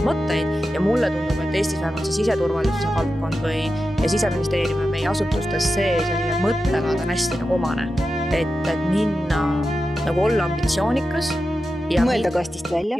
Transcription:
Already playing: D#2 D#3
0.00 C4 D#4 G#4
0.30 G#4, closed hi-hat
0.63 cross-stick, closed hi-hat
0.67 D#4
0.96 closed hi-hat
1.29 D#2 D#3 D#4 G4, kick, closed hi-hat
1.63 G4, closed hi-hat
1.97 cross-stick, closed hi-hat
2.01 G4
2.31 closed hi-hat
2.63 G#1 G#2 A#3 D#4 G#4, kick, closed hi-hat
2.98 C#4 D#4, kick, closed hi-hat
3.31 A#2, cross-stick, closed hi-hat
3.36 D#4
3.64 G#2, closed hi-hat
3.98 G1 G2 A#3 D#4, kick, closed hi-hat
4.02 F4
4.31 D#4, closed hi-hat
4.35 G4
4.65 cross-stick, closed hi-hat
4.98 closed hi-hat
5.02 D#4
5.31 G#1 G#2 G#3 D#4, kick, closed hi-hat
5.36 F4
5.65 D#4, kick, closed hi-hat
5.99 cross-stick, closed hi-hat
6.32 closed hi-hat
6.65 A#1 A#2 C4 C#4 F4 G4, kick, closed hi-hat
6.94 D#4, closed hi-hat
7.01 F4
7.31 C3 A#3, cross-stick, closed hi-hat
7.65 C#3, closed hi-hat
7.97 D#2 D#3 C#4 F4, kick, closed hi-hat
8.31 D#4 G4, kick, closed hi-hat
8.64 cross-stick, closed hi-hat
8.97 closed hi-hat
9.30 D2 D3 G#3 D4 G#4, kick, closed hi-hat
9.63 D4 F4, closed hi-hat
9.96 F4, cross-stick, closed hi-hat
10.29 closed hi-hat
10.60 D#2 F4, kick, closed hi-hat
10.64 D#3 D#4 F4
10.97 F4, closed hi-hat
11.30 cross-stick, closed hi-hat
11.63 closed hi-hat
11.97 A#3, kick, closed hi-hat
12.31 closed hi-hat
12.64 cross-stick, closed hi-hat

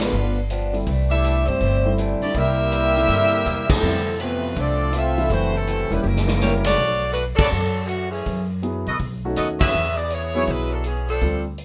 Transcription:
Already playing: A1
0.02 D3 F3 G3 B3 D4 F4 B4
0.13 G1 G2 F3 B3
0.17 D4
0.50 G2 F3 B3 D4, closed hi-hat
0.73 D3 G3 C4 E4, open hi-hat
0.87 C2 C3 E3 A3 D4, kick, open hi-hat
1.09 G3 A3 D4 E4 G4 A4 E5
1.24 C3 E3 A3 D4, closed hi-hat
1.46 G2 G3 A3 C4 E4 G4 C5, open hi-hat
1.61 G1 C3 E3 A3, kick, open hi-hat
1.65 D4
1.85 D3 G3 C4 E4
1.98 C3 E3 A3 D4, closed hi-hat
2.21 G3 A3 D4 E4 G4 D5, muted upright bass stroke, open hi-hat
2.33 C2 C3 G3 A#3 C4 E4, kick, open hi-hat
2.37 E4 G4 A#4 E5
2.71 C3 G3 A#3 E4, closed hi-hat
2.95 D3 G3 C4 E4, open hi-hat
3.08 G2 C3 G3 A#3 E4, kick, open hi-hat
3.45 E2 C3 G3 A#3 E4, closed hi-hat
3.68 C3 F3 A3 C4 E4 A4, kick, crash
3.81 F2 D3 E3 G3 A3 C4 E4
4.19 F2 C3 E3 F3 A3 B3 C4 E4 F4 B4, closed hi-hat
4.43 open hi-hat
4.55 C2 F2 E3 F3 A3 C4 D4 F4, kick, open hi-hat
4.60 C4 A4 D5
4.93 F2 E3 A3 C4 F4 A4, closed hi-hat
4.97 E5
5.17 E3 A3 D4 E4, open hi-hat
5.30 F#1 F#2 E3 A3 C4 E4 F#4 C5, kick, open hi-hat
5.53 C3 E3 F#3 A3 C4 E4 A4
5.67 F#2 E3 A3 C4, closed hi-hat
5.90 E1 G3 A#3 B3 C4 C#4 E4 B4, open hi-hat
6.01 F#1 C#3 E3 F#3 A#3 G4
6.06 G3 A#3 C#4 E4 G4 A#4
6.16 snare
6.28 snare
6.40 F#3 G3 A#3 C#4 E4 G4 C#5, snare
6.64 A3 F#4 C#5 D5, snare, ride
6.78 B1
7.12 A3 D4 F#4 B4, closed hi-hat
7.35 A1 F#3 C#4 D4 A4, kick, crash
7.39 A4 B4 C#5 D5
7.52 F#2
7.85 D3 A3 C#4 F#4, closed hi-hat
8.10 E3 A3 C#4 G#4, open hi-hat
8.26 F#2, kick, open hi-hat
8.62 F#3 B3 E4 G#4, closed hi-hat
8.86 A#1 F#4 A4 B4 D#5, open hi-hat
8.99 B1, kick, open hi-hat
9.25 A3 C#4 D#4 F#4
9.36 D#2 B3 F#4 A4 D#5, closed hi-hat
9.59 C#4 G#4 B4 E5, kick, crash
9.74 E2
9.97 B3 E4 G#4 D5
10.10 B3 E4 G#4 C#5, closed hi-hat
10.35 F#3 B3 E4 G#4 B4 C#5
10.47 B1 G#3 C#4 E4 B4, kick, open hi-hat
10.72 F#3 B3 D4 A4
10.84 E3 B3 C#4 G#4, closed hi-hat
11.09 F3 C4 D4 A4, open hi-hat
11.21 D2 G3 C4 F4 A4, kick, open hi-hat
11.58 closed hi-hat

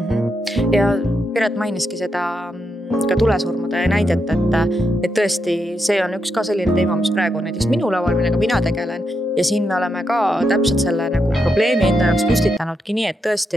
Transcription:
Already playing: G#3 D#4 F4 D#5
0.10 A#2
0.56 A#1 A#3 C#4 G#4 C5
1.04 A#1
2.90 A#3 C#4 G#4 C#5
3.17 C#2
3.86 F2
4.31 A#1 G#3 D#4 F4 C5
4.79 A#1
6.65 F2 G#3 D#4 F4 D#5
7.60 A#2
8.06 A#1 A#3 C#4 G#4 C5
8.54 A#1
10.40 A#3 C#4 G#4 C#5
10.67 C#2
11.14 A#1
11.35 F1 D#5
11.81 A#1 G#3 D#4 F4 C5 F5
12.29 A#1 D#5

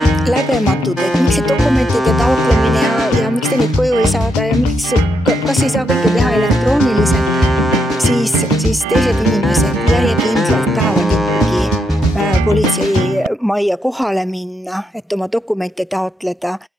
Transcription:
Already playing: D#3
0.05 F2 D#3 C4 D#4 G#4, kick, snare, closed hi-hat, shekere
0.23 muted clean electric guitar stroke
0.36 D3 C4 D#4 G#4, snare, closed hi-hat, shekere
0.52 D#3, muted fingered electric bass stroke, muted clean electric guitar stroke, snare
0.66 C3 D3 C4 D#4 G#4, closed hi-hat, shekere
0.83 C3, muted clean electric guitar stroke
0.97 F3 C4 D#4 G#4, open hi-hat, shekere
1.14 F3, muted clean electric guitar stroke, snare, closed hi-hat
1.27 D#3 G#3, muted clean electric guitar stroke, kick, closed hi-hat, shekere
1.45 D#3 C4 D#4 G#4
1.58 A#2 F3, kick, snare, closed hi-hat, shekere
1.75 kick, snare, closed hi-hat
1.89 C3, snare, closed hi-hat, shekere
2.06 D#2 F3, muted clean electric guitar stroke
2.20 muted clean electric guitar stroke, kick, open hi-hat, shekere
2.37 D#3 D#4 G#4, snare
2.51 D#2 F3 A#3 D4 G4, kick, closed hi-hat, shekere
2.67 D#3, muted clean electric guitar stroke
2.82 F3 G3 A#3 D4 G4, snare, closed hi-hat, shekere
2.98 muted fingered electric bass stroke, muted clean electric guitar stroke, snare, closed hi-hat
3.12 C3 D#3 F3 A#3 D4 G4, closed hi-hat, shekere
3.30 muted clean electric guitar stroke
3.43 D3 F3 A#3 D4 G4, open hi-hat, shekere
3.59 D#3, muted clean electric guitar stroke, snare, closed hi-hat
3.74 muted clean electric guitar stroke, kick, closed hi-hat, shekere
3.92 F3 A#3 D4 G4
4.04 G2 D#3, muted clean electric guitar stroke, kick, snare, closed hi-hat, shekere
4.21 kick, snare, closed hi-hat
4.35 D3, closed hi-hat, shekere
4.51 D2 C3, muted clean electric guitar stroke, snare
4.65 D3, muted clean electric guitar stroke, kick, open hi-hat, shekere
4.83 A#3 D4 G4, closed hi-hat
4.96 F2 D#3 G#3 C4 G#4, kick, closed hi-hat, shekere
5.15 muted clean electric guitar stroke
5.26 D3 D#3 G#3 C4, muted clean electric guitar stroke, snare, closed hi-hat, high conga, shekere
5.43 D#3, muted fingered electric bass stroke, muted clean electric guitar stroke, snare
5.57 C3 D3 D#3 G#3, closed hi-hat, shekere
5.61 C4 G#4
5.75 muted clean electric guitar stroke, high conga
5.88 D#3 F3 G#3 C4 G#4, open hi-hat, low conga, shekere
6.04 F3, snare, closed hi-hat, high conga
6.19 D#3 G#3, muted clean electric guitar stroke, kick, snare, closed hi-hat, shekere
6.35 C3 D#3 G#3 C4 G#4
6.50 A#2 F3, muted clean electric guitar stroke, kick, snare, closed hi-hat, high conga, shekere
6.67 kick, snare, closed hi-hat
6.80 C3, closed hi-hat, high conga, shekere
6.97 D#2 F3, muted clean electric guitar stroke
7.11 muted clean electric guitar stroke, kick, snare, open hi-hat, low conga, shekere
7.27 F3 G#3 C4 G#4
7.42 D#2 F3 A#3 D4 G4, kick, closed hi-hat, shekere
7.58 D3, muted clean electric guitar stroke, high conga
7.72 F3 A#3 D4 G4, snare, closed hi-hat, high conga, shekere
7.90 muted fingered electric bass stroke, muted clean electric guitar stroke, snare, closed hi-hat
8.03 C3 D#3 F3 A#3 D4 G4, closed hi-hat, shekere
8.20 muted clean electric guitar stroke
8.34 D3 F3 A#3 D4, muted clean electric guitar stroke, open hi-hat, low conga, shekere
8.50 D#3, muted clean electric guitar stroke, snare, closed hi-hat, high conga
8.64 muted clean electric guitar stroke, kick, closed hi-hat, shekere
8.80 F3 A#3 D4 G4
8.94 G2 D#3 F3, muted clean electric guitar stroke, kick, snare, closed hi-hat, high conga, shekere
9.11 C3, kick, snare, closed hi-hat
9.24 A#2 D3, closed hi-hat, high conga, shekere
9.43 D2 C3 F3, muted clean electric guitar stroke
9.56 C3 D3, muted clean electric guitar stroke, kick, open hi-hat, low conga, shekere
9.73 A#2 A#3 D4 G4, closed hi-hat, high conga
9.87 F2 D#3 F3 D#4 G#4, muted clean electric guitar stroke, kick, snare, closed hi-hat, shekere
10.04 C3, high conga
10.18 A#2 C4 D#4 G#4, snare, closed hi-hat, high conga, shekere
10.34 D#3 F3, muted fingered electric bass stroke, snare
10.49 C3 D3 F3 C4 D#4 G#4, closed hi-hat, shekere
10.66 A#2 C3, muted clean electric guitar stroke, high conga
10.79 G#2 F3 C4 D#4 G#4, open hi-hat, low conga, shekere
10.96 F3, muted clean electric guitar stroke, snare, closed hi-hat, high conga
11.10 D#3, muted clean electric guitar stroke, kick, closed hi-hat, shekere
11.28 D#3 F3 C4 D#4 G#4
11.41 A#2, muted clean electric guitar stroke, kick, snare, closed hi-hat, high conga, shekere
11.57 kick, snare, closed hi-hat
11.72 closed hi-hat, high conga, shekere
11.89 D#2, muted clean electric guitar stroke, snare
12.02 muted clean electric guitar stroke, kick, snare, open hi-hat, low conga, shekere
12.20 D#3 C4 D#4 G#4
12.33 D#2 F3 A#3 D4 G4, kick, closed hi-hat, shekere
12.52 D#3, muted clean electric guitar stroke
12.64 F3 A#3 D4 G4, snare, closed hi-hat, high conga, shekere
12.81 muted fingered electric bass stroke, muted clean electric guitar stroke, snare, closed hi-hat
12.94 C3 D#3 F3 A#3 D4 G4, closed hi-hat, shekere
13.12 muted clean electric guitar stroke

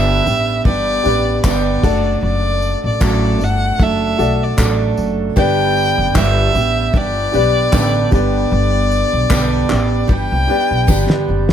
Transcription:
Already playing: G1 G2 D3 G3 B3 D4 G4 B4 D5 E5
0.25 A1 G3 B3 D4 G4, tambourine
0.65 G1 G3 B3 D4 G4 D5, kick
1.04 A1 B3 D4 G4 B4 D5, tambourine
1.08 G3
1.44 G1 G2 D3 G3 B3 D4 G4 D5, kick, clap, tambourine
1.83 F#1 F#3 A3 D4 F#4 A4 D5, kick, tambourine, crash
2.23 F#1 D5
2.62 tambourine
2.84 A1 D5
3.00 A1 F#3 A3 D4 A4, kick, clap, tambourine
3.39 G1 A3 D4 A4, tambourine
3.44 F#5
3.78 F#1 F#3 A3 D4 A4, kick
3.83 E5
4.17 B1 A3 D4 F#4 A4 D5, tambourine
4.43 D5
4.57 A1 F#3 A3 D4 A4, kick, clap, tambourine
4.97 F#1, tambourine
5.36 G1 G2 D3 G3 B3 D4 G4 B4 D5 G5, kick
5.77 tambourine
5.98 F#1
6.14 G1 G2 D3 G3 B3 D4 G4 E5, kick, clap, tambourine
6.53 A1 G3 B3 D4 G4, tambourine
6.93 G1 G3 B3 D4 G4 D5, kick
7.32 B1 G3 B3 D4 G4 B4 D5, tambourine
7.72 A1 G2 D3 G3 B3 D4 G4, kick, clap, tambourine
8.11 G1 G2 D3 G3 B3 D4 G4 B4 D5, kick, tambourine
8.52 G1
8.91 tambourine
9.13 B1
9.30 B1 G2 D3 G3 B3 D4 G4, kick, clap, tambourine
9.69 A1 G3 B3 D4 G4, clap, tambourine
10.08 G1 G3 B3 D4 G4, kick
10.13 G5
10.32 C2
10.48 G3 B3 D4 G4 B4 D5
10.71 B1
10.87 G1 D3 G3 B3 D4 G4, kick, tambourine
11.10 snare
11.28 F#1
11.49 snare

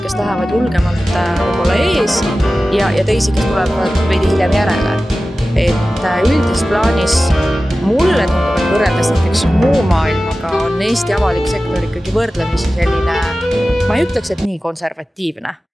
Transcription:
Already playing: A2 G3 C4 D#4 G4
0.09 A2 C3 F#3 F#4
0.20 D2 D3 D#3 F#3 C4 D4 D#4 F#4
0.38 high tom
0.49 D3 F#3 C4 D#4, high tom
0.67 mid tom
0.78 G2 F3 A#3 D4, kick, crash
0.96 snare
1.06 F2 G2 A#2 D3 F3 G3 A#3 D4 F4, kick, snare, hi-hat pedal, ride
1.25 ride
1.35 D2 G2 F3 G3 A#3 D4 F4 G4, kick, ride
1.39 G4 D5
1.45 A#1
1.53 G1, ride
1.64 D#2 G2 D3 F3 A#3 D4, kick, snare, hi-hat pedal, ride
1.68 G3 D4 F4 A#4
1.93 D2 C3 D3 F3 G#3 C4 D4 F4 G#4, kick, ride
1.97 F3 C4 D4 G#4
2.04 F3 G#3 C4 D4 F4 C5
2.13 G3 A#3 C4 E4 A#4
2.22 C2 C3 D3 F3 G#3 C4 D4 F4 G#4, kick, snare, hi-hat pedal, ride
2.40 B2 D3 F3 G3 B3 D4 G4, kick, crash
2.51 G1 G3 B3 F4 G#4
2.68 muted upright bass stroke
2.79 G#1 G3 B3 F4 G#4, kick, snare, hi-hat pedal, ride
2.97 ride
3.07 C2 C3 D#3 G3 A#3 C4 D#4 G4, kick, ride
3.36 A#1 C3 D#3 G3 A#3 C4 D#4 G4 C5, kick, snare, hi-hat pedal, ride
3.46 G1
3.56 D#1
3.64 D2 C3 D#3 G3 A#3 C4 D#4 A#4, kick, ride
3.84 snare
3.92 D#2 A#2 C3 D#3 G3 A3 A#3 C4 D#4 A4, kick, snare, hi-hat pedal, ride
3.96 D#4
4.13 ride
4.20 F2 C3 D#3 F3 G3 A3 C4 G4, kick, ride
4.24 D#3 G3 A3 C4 D#4 F4 G4
4.52 G2 F3 A3 D#4 G4, kick, snare, hi-hat pedal, ride
4.69 A3 C4 D#4 G4 A4 D#5, snare, ride
4.81 A2 F3 A3 D#4 G4
4.98 ride
5.10 C3 F3 A3 D#4 G4, kick, snare, hi-hat pedal, ride
5.38 A#2 A#3 D4 A4 C5, kick, snare, ride
5.56 kick
5.67 A2 D3 F3 A3 A#3 C4 D4 F4 A4 C5, kick, snare, hi-hat pedal, ride
5.96 G2 F3 A3 A#3 C4 D4 F4 A4 C5 D5, kick, ride
6.24 F2 D3 F3 A#3 C4 D4 A4 A#4 C5, kick, snare, hi-hat pedal, ride
6.43 ride
6.54 E2 A#2 D3 E3 G3 A3 A#3 D4 E4 G4 A4, kick, ride
6.72 muted upright bass stroke
6.83 D2 D3 E3 G3 A#3 D4 E4 G4 A#4, kick, snare, hi-hat pedal, ride
7.01 ride
7.12 D#2 D#3 G3 A3 C4 C#4 F4 C5, kick, ride
7.30 G3 A#3 C#4 D#4 G4 A#4 D#5, kick, crash
7.41 C2 D#3 G3 C#4 F4, hi-hat pedal
7.70 D2 D3 F3 A3 C4 F4, kick, ride
7.99 D#2 A2 C3 D3 F3 A3 C4 D4 F4, kick, snare, hi-hat pedal, ride
8.17 ride
8.28 D2 D3 F3 A3 C4 D4 F4 A4 D5, kick, ride
8.56 F2 D3 F3 A3 C4 D4 F4 C5, kick, snare, hi-hat pedal, ride
8.75 muted upright bass stroke, ride
8.84 A2 E3 G3 A3 B3 C4 E4, kick, ride
8.88 G4 B4
9.04 E3 A3 B3 C4 G4
9.14 E2 C3 E3 G3 A3 B3 C4 G4 B4, snare, hi-hat pedal
9.32 C3 E3 G3 A3 C4 E4 A4, snare
9.43 D2 A2 C3 D3 F#3 A3 C4 F#4, mid tom
9.48 F#4
9.62 F#3 A3 C4 D4 A4, floor tom
9.72 F#2 D3 A3 C4 F#4, snare, hi-hat pedal
9.91 kick, crash
10.02 G2 G3 A#3 D4 F4 A4, kick
10.31 F2, kick, hi-hat pedal, ride
10.49 G4, ride
10.60 A#1, kick, ride
10.88 A1, kick, hi-hat pedal, ride
10.94 F4
11.07 ride
11.11 A4
11.17 C2, kick, ride
11.35 D#3 A#3 C4 D4 G4, muted upright bass stroke
11.47 A#1, kick, hi-hat pedal, ride
11.65 F3 A3 C#4 D#4 G#4
11.76 A1, kick, ride
11.86 F1
11.95 D#1
12.05 G#1, kick, hi-hat pedal, ride
12.23 muted upright bass stroke, ride
12.34 A#1, kick, ride
12.39 A4
12.53 G3 A#3 D4 F4 A#4, muted upright bass stroke, kick
12.64 C2, kick, hi-hat pedal, ride
12.82 G4, kick, crash
12.93 D2
13.14 A4
13.22 F2 A#4, kick, hi-hat pedal, ride
13.41 B4, ride
13.51 A2 G3 B3 C#4 E4 A4, kick, snare, ride
13.69 muted upright bass stroke, kick
13.80 F#2, kick, hi-hat pedal, ride
13.98 ride
14.09 E2, kick, ride
14.38 C#2 G3 B3 C#4 E4 F#4, kick, hi-hat pedal, ride

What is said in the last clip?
kes lähevad julgemalt äh, võib-olla ees. ja, ja teisi, kes tulevad veidi hiljem järele. et äh, üldises plaanis mulle tundub, et võrreldes näiteks muu maailmaga on Eesti avalik sektor ikkagi võrdlemisi selline. ma ei ütleks, et nii konservatiivne